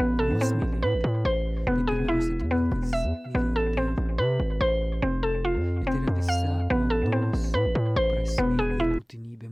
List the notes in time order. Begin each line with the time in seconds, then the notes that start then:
0.00 A1 B3
0.19 A4
0.31 A2
0.41 C4
0.62 A1
0.83 A2 B4
0.94 A1
1.04 A2
1.25 A1 C5
1.67 E1 B3
1.87 G#4
2.08 E4
2.41 E2
2.51 B3
2.72 E1
2.93 E5
3.04 E2
3.35 A1 B3
3.56 A4
3.77 C4
3.98 A1
4.18 C3 B4
4.40 G#1
4.61 A1 C5
5.02 F1 C4
5.23 A4
5.45 F4
5.56 F2
5.82 F1
5.87 C4
6.07 F2
6.29 F5
6.70 A1 B3
6.90 A4
7.02 A2
7.12 C4
7.33 A1
7.54 A2 B4
7.65 A1
7.75 A2
7.96 A1 C5
8.38 E1 B3
8.59 G#4
8.80 E4